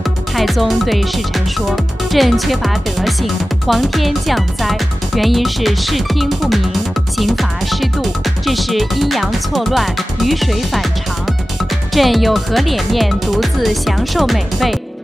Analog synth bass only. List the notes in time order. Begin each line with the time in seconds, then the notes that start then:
0.16 F#1
0.27 F#1
0.38 F#1
0.59 F#1
0.70 F#1
0.81 F#1
1.03 F#1
1.13 F#1
1.24 F#1
1.46 F#1
1.57 F#1
1.67 F#1
1.89 A1
2.00 A1
2.10 A1
2.32 F#1
2.43 F#1
2.54 F#1
2.75 F#1
2.86 F#1
2.97 F#1
3.18 F#2
3.29 F#2
3.40 F#2
3.62 F#1
3.72 F#1
3.83 F#1
4.05 F#1
4.16 F#1
4.26 F#1
4.48 F#1
4.59 F#1
4.69 F#1
4.91 F#1
5.02 F#1
5.13 F#1
5.34 A1
5.45 A1
5.56 A1
5.77 F#1
5.88 F#1
5.99 F#1
6.21 F#1
6.31 F#1
6.42 F#1
6.64 F#2
6.75 F#2
6.85 F#2
7.07 F#1
7.18 F#1
7.28 F#1
7.50 F#1
7.61 F#1
7.72 F#1
7.93 F#1
8.04 F#1
8.15 F#1
8.36 F#1
8.47 F#1
8.58 F#1
8.80 A1
8.90 A1
9.01 A1
9.23 F#1
9.34 F#1
9.44 F#1
9.66 F#1
9.77 G#1
9.87 G#1
10.09 E1
10.20 E1
10.31 E1
10.52 F#1
10.63 F#1
10.74 F#1
10.95 F#1
11.06 F#1
11.17 F#1
11.39 F#1
11.49 F#1
11.60 F#1
11.82 F#1
11.93 F#1
12.03 F#1
12.25 A1
12.36 A1
12.46 A1
12.68 F#1
12.79 F#1
12.90 F#1
13.11 F#1
13.22 G#1
13.33 G#1
13.54 E1
13.65 E1
13.76 E1
13.97 F#1
14.08 F#1
14.19 F#1
14.41 F#1
14.51 F#1
14.62 F#1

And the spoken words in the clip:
太宗对侍臣说：“朕缺乏德性，皇天降灾，原因是视听不明，刑罚失度，致使阴阳错乱，雨水反常。”朕有何脸面独自享受美味？